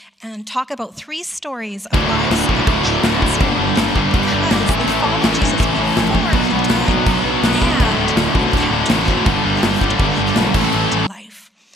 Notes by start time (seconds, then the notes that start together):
1.93 D1 D2 A2 D3 A3 F#4, kick, crash
2.12 D1 D2 A2 D3
2.30 D1 D2 A2 D3, snare, crash
2.48 B1 D2 A2 D3 A3 F#4, kick
2.67 D1 D2 A2 D3, kick, crash
2.84 D1 D2 A2 D3
3.03 D1 D2 A2 D3 A3 F#4, snare, crash
3.20 D2 A2 D3, kick
3.39 G1 G2 D3 G3 B3 D4 G4, kick, crash
3.58 G1 G2 D3 G3
3.75 G1 G2 D3 G3, snare, crash
3.95 G1 G2 D3 G3 B3 D4 G4, kick
4.13 G1 G2 D3 G3, kick, crash
4.31 G1 G2 D3 G3
4.51 G1 G2 D3 G3 B3 D4 G4, snare, crash
4.68 A1 A2 E3 A3 C#4 E4 A4, kick
4.87 A1 A2 E3 A3, crash
5.05 A1 A2 E3 A3
5.24 A1 A2 E3 A3 C#4 E4 A4, snare, crash
5.42 G2 A2 E3 A3, kick
5.60 A1 A2 E3 A3, kick, crash
5.77 A1 A2 E3 A3 C#4 E4 A4
5.96 A#1 A2 E3 A3, snare, crash
6.14 A2 E3 A3, kick
6.33 B1 B2 F#3 B3 D4 F#4 B4, kick, crash
6.52 B1 B2 F#3 B3
6.69 B1 B2 F#3 B3, snare, crash
6.87 B1 B2 F#3 B3 D4 F#4 B4, kick
7.06 B1 B2 F#3 B3, kick, crash
7.25 B1 B2 F#3 B3
7.43 B1 B2 F#3 B3 D4 F#4 B4, snare, crash
7.62 C#2 B2 F#3 B3, kick
7.80 D1 D2 A2 D3 A3 F#4, kick, crash
7.97 D1 D2 A2 D3
8.15 D1 D2 A2 D3, snare, crash
8.34 B1 D2 A2 D3 A3 F#4, kick
8.53 D1 D2 A2 D3, kick, crash
8.71 D1 D2 A2 D3
8.89 A1 D2 A2 D3 A3 F#4, snare, crash
9.08 D2 A2 D3, kick
9.26 G1 G2 D3 G3 B3 D4 G4, kick, crash
9.44 G1 G2 D3 G3
9.62 G1 G2 D3 G3, snare, crash
9.80 G1 G2 D3 G3 B3 D4 G4, kick
9.99 G1 G2 D3 G3, kick, crash
10.18 G1 G2 D3 G3
10.36 B1 G2 D3 G3 B3 D4 G4, snare, crash
10.54 A1 A2 E3 A3 C#4 E4 A4, kick, crash
10.72 A1 A2 E3 A3, crash
10.90 A1 A2 E3 A3